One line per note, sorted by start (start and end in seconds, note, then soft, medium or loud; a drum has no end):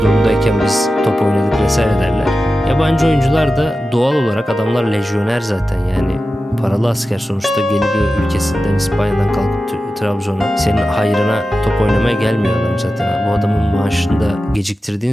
0.00 0.48 A#3 medium
0.00 1.13 A#4 loud
0.04 0.52 G#1 medium
0.04 0.49 C4 medium
0.04 0.49 D#4 medium
0.04 0.50 G4 medium
0.59 0.89 A#3 medium
0.59 0.89 C4 medium
0.59 0.90 D#4 medium
0.59 0.90 G4 loud
0.59 muted fingered electric bass stroke medium
0.96 1.50 A#3 medium
0.96 1.52 C4 medium
0.96 1.51 D#4 medium
0.96 1.53 G4 loud
1.51 1.84 C#2 loud
1.51 2.11 A#3 loud
1.51 2.11 D#4 medium
1.51 2.12 F4 medium
1.51 2.12 G#4 loud
1.89 2.21 A#1 medium
2.25 2.42 G#1 medium
2.25 2.85 C4 medium
2.25 2.85 D#4 medium
2.25 2.86 F4 medium
2.25 2.86 A#4 loud
2.25 2.61 G#5 medium
2.46 2.61 G1 medium
2.63 2.96 G1 medium
2.63 2.98 F5 medium
3.00 3.64 G#1 medium
3.00 5.92 C3 medium
3.00 5.92 A#3 medium
3.00 5.92 G4 soft
3.00 3.38 F5 loud
3.37 4.13 D#5 medium
4.11 4.46 C5 medium
4.48 4.67 A#4 medium
4.66 4.84 G#4 medium
4.85 5.19 G#4 medium
5.60 5.96 G#1 medium
5.96 6.12 A#1 medium
5.96 8.15 C3 medium
5.96 8.14 C#3 medium
5.96 8.14 G#3 soft
6.33 muted fingered electric bass stroke soft
6.52 7.40 A#2 medium
7.44 7.82 C#5 loud
7.81 8.58 C5 loud
7.81 muted fingered electric bass stroke soft
8.00 8.16 C#2 medium
8.17 8.50 D#2 medium
8.17 8.88 F3 medium
8.17 8.88 G3 medium
8.17 8.89 C#4 medium
8.54 8.87 G1 medium
8.54 8.63 A#4 medium
8.92 9.56 G#1 loud
8.92 9.11 G#4 medium
9.11 9.27 G4 medium
9.28 9.78 A#3 soft
9.28 9.79 C4 medium
9.28 9.78 G4 medium
9.28 9.63 G#4 medium
10.39 10.73 G3 medium
10.39 10.73 A#3 soft
10.39 10.73 C4 medium
10.39 10.75 F5 loud
10.39 muted fingered electric bass stroke soft
10.59 10.91 D#2 medium
10.77 10.94 D#5 loud
10.96 11.15 D#5 medium
11.14 11.52 C5 medium
11.52 11.83 G#1 medium
11.52 11.71 G#4 medium
11.70 11.89 A#4 medium
11.87 12.04 A#1 medium
11.87 12.95 C3 medium
11.87 12.95 C#3 medium
11.87 12.95 G#3 soft
11.87 12.46 C5 loud
12.25 muted fingered electric bass stroke soft
12.44 13.32 A#2 medium
12.44 12.96 C#5 medium
12.99 14.55 F5 medium
13.36 13.52 G#2 loud
13.55 13.71 D#2 medium
13.73 14.06 C#3 soft
13.73 14.06 G#3 soft
13.73 14.07 C4 soft
13.92 14.08 F2 medium
14.09 14.26 D#2 medium
14.09 14.55 F3 medium
14.09 14.55 G3 soft
14.09 14.55 C#4 medium
14.48 14.55 C2 medium